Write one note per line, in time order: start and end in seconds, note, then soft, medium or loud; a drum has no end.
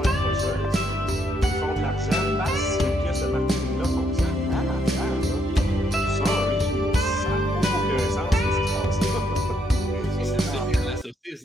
0.00 3.53 G3 medium
0.00 0.11 C4 medium
0.00 0.37 D4 medium
0.00 1.07 G4 medium
0.00 2.76 G4 medium
0.00 0.71 B4 medium
0.04 0.54 G1 loud
0.04 2.78 A3 medium
0.04 11.02 D4 medium
0.04 2.77 B4 medium
0.04 0.59 D5 medium
0.04 kick loud
0.04 floor tom loud
0.04 tambourine medium
0.37 3.18 D4 medium
0.37 tambourine medium
0.55 1.73 G1 loud
0.55 0.75 C5 medium
0.72 1.75 B4 medium
0.72 1.43 E5 loud
0.72 snare loud
0.72 tambourine loud
1.07 2.10 G4 medium
1.07 floor tom medium
1.07 tambourine medium
1.41 2.87 A3 medium
1.41 2.12 F#5 loud
1.41 kick medium
1.41 floor tom medium
1.41 tambourine medium
1.76 2.76 G1 loud
1.76 2.43 B4 medium
2.11 2.80 G4 medium
2.11 2.48 E5 loud
2.11 snare loud
2.11 tambourine medium
2.45 2.87 B4 medium
2.45 3.38 D5 medium
2.45 floor tom medium
2.45 tambourine medium
2.79 3.29 C2 loud
2.79 5.56 C3 medium
2.79 11.02 G3 medium
2.79 5.53 E4 medium
2.79 3.48 G4 medium
2.79 5.53 C5 medium
2.79 kick loud
2.79 floor tom loud
2.79 tambourine medium
3.15 5.63 C4 medium
3.15 tambourine medium
3.32 4.49 C2 loud
3.38 3.81 C5 medium
3.48 4.52 G4 medium
3.48 snare loud
3.48 tambourine loud
3.83 4.85 D4 medium
3.83 floor tom medium
3.83 tambourine medium
4.17 5.55 E3 medium
4.17 kick medium
4.17 floor tom medium
4.17 tambourine medium
4.52 5.52 C2 loud
4.52 5.21 G4 medium
4.86 5.90 D4 medium
4.86 snare loud
4.86 tambourine medium
5.21 6.59 G4 medium
5.21 floor tom medium
5.21 tambourine medium
5.55 6.06 G1 loud
5.55 8.32 G3 medium
5.55 8.29 A4 medium
5.55 6.96 B4 medium
5.55 11.02 D5 medium
5.55 kick loud
5.55 floor tom loud
5.55 tambourine medium
5.91 8.66 D4 medium
5.91 6.27 E5 loud
5.91 tambourine medium
6.07 7.24 G1 loud
6.25 6.95 D5 loud
6.25 snare loud
6.25 tambourine loud
6.59 7.62 G4 medium
6.59 floor tom medium
6.59 tambourine medium
6.93 8.39 A3 medium
6.93 7.63 C5 medium
6.93 kick medium
6.93 floor tom medium
6.93 tambourine medium
7.28 8.28 G1 medium
7.62 9.35 G4 medium
7.62 8.29 B4 loud
7.62 snare loud
7.62 tambourine loud
7.97 8.32 B4 medium
7.97 floor tom medium
7.97 tambourine medium
8.32 8.81 G1 loud
8.32 11.02 G3 medium
8.32 11.02 F#4 medium
8.32 9.00 B4 medium
8.32 9.86 B4 medium
8.32 kick loud
8.32 floor tom loud
8.32 tambourine medium
8.66 11.02 D4 medium
8.66 tambourine medium
8.83 10.00 G1 loud
8.83 floor tom medium
9.01 10.03 B4 medium
9.01 snare loud
9.01 tambourine loud
9.35 10.39 F#4 medium
9.35 floor tom medium
9.35 tambourine medium
9.70 11.02 B3 medium
9.70 kick medium
9.70 floor tom medium
9.70 tambourine medium
9.86 10.70 A4 medium
10.04 11.02 G1 loud
10.04 10.73 B4 medium
10.39 10.56 E4 medium
10.39 snare loud
10.39 tambourine loud
10.56 11.02 F#4 medium
10.73 11.02 B4 medium
10.73 kick loud
10.73 floor tom medium
10.73 tambourine medium